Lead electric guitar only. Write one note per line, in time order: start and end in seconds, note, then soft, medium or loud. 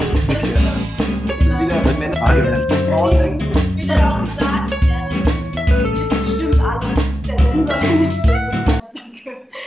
0.00 0.11 G#4 medium
1.30 2.11 C#5 loud
2.16 2.28 E5 medium
2.29 2.41 B4 medium
2.44 3.25 C5 medium
4.72 5.53 C#5 loud
5.57 5.69 E5 medium
5.71 5.83 B4 medium
5.85 6.66 A4 medium
7.71 8.24 E5 medium
8.28 8.80 F#5 medium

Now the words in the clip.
es umgekehrt. Das, das genau. sind wieder Männer, die Wie dann auch gesagt, so, ja, der dir bestimmt alles, das ist der Sensor, der nicht stimmt. Ich meinte, danke.